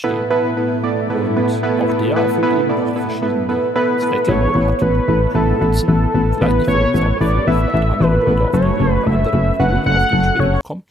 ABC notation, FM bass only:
X:1
M:4/4
L:1/8
Q:1/4=113
K:A
V:1 name="FM bass" clef=bass
z8 | z8 | A,,, A,,, A,,, A,,, A,,, A,,, A,,, A,,, | A,,, A,,, A,,, A,,, A,,, A,,, A,,, A,,, |
F,,, F,,, F,,, F,,, F,,, F,,, F,,, F,,, |]